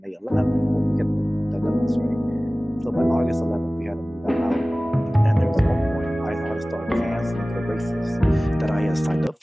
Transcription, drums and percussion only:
4.29 snare soft
4.50 snare soft
4.93 mid tom soft
5.15 mid tom medium
5.37 floor tom medium
5.59 kick medium
5.59 closed hi-hat medium
6.04 closed hi-hat soft
6.46 closed hi-hat medium
6.90 cross-stick medium
6.90 closed hi-hat medium
7.35 closed hi-hat soft
7.79 closed hi-hat medium
8.23 kick medium
8.23 closed hi-hat medium
8.67 closed hi-hat soft
9.10 closed hi-hat medium

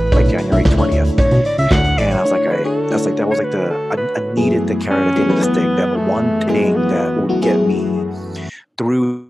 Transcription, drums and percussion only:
0.12 kick loud
0.12 closed hi-hat medium
0.12 cowbell medium
0.25 closed hi-hat soft
0.38 closed hi-hat medium
0.52 closed hi-hat medium
0.65 kick loud
0.65 snare loud
0.65 clap medium
0.65 cowbell medium
0.79 closed hi-hat medium
0.92 closed hi-hat medium
1.05 closed hi-hat medium
1.18 kick loud
1.18 closed hi-hat medium
1.18 cowbell medium
1.31 closed hi-hat soft
1.45 closed hi-hat medium
1.58 closed hi-hat medium
1.71 kick loud
1.71 snare loud
1.71 clap loud
1.71 cowbell medium
1.85 closed hi-hat medium
1.98 closed hi-hat medium
2.11 closed hi-hat soft

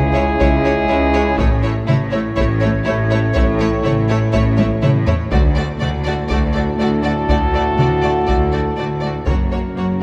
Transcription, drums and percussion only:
0.41 taiko medium
1.39 taiko loud
1.89 taiko mid medium
2.38 taiko medium
3.36 taiko loud
3.85 taiko mid medium
4.34 taiko medium
4.59 taiko high medium
4.83 taiko mid medium
5.07 taiko low loud
5.32 taiko loud
5.82 taiko mid medium
6.31 taiko medium
7.29 taiko medium
7.79 taiko mid medium
8.28 taiko medium
9.27 taiko loud

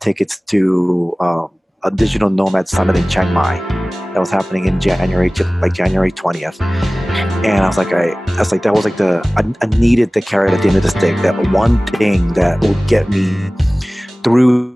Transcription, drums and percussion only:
1.98 closed hi-hat medium
2.46 closed hi-hat medium
2.95 snare loud
2.95 closed hi-hat medium
3.44 closed hi-hat medium
3.92 closed hi-hat medium
4.40 closed hi-hat medium
4.88 snare loud
4.88 closed hi-hat medium
5.37 closed hi-hat medium
5.85 closed hi-hat medium
6.33 closed hi-hat medium
6.82 snare loud
6.82 closed hi-hat medium
7.30 closed hi-hat medium
7.78 closed hi-hat medium
8.27 closed hi-hat medium
8.75 snare loud
8.75 closed hi-hat medium
9.23 closed hi-hat medium
9.72 kick loud
9.72 closed hi-hat medium
10.21 closed hi-hat medium
10.69 snare loud
10.69 closed hi-hat medium
11.17 closed hi-hat medium
11.66 kick loud
11.66 closed hi-hat medium
12.14 kick medium
12.14 closed hi-hat medium
12.62 snare loud
12.62 closed hi-hat medium
13.12 closed hi-hat medium
13.59 kick loud
13.59 closed hi-hat medium
14.08 closed hi-hat medium

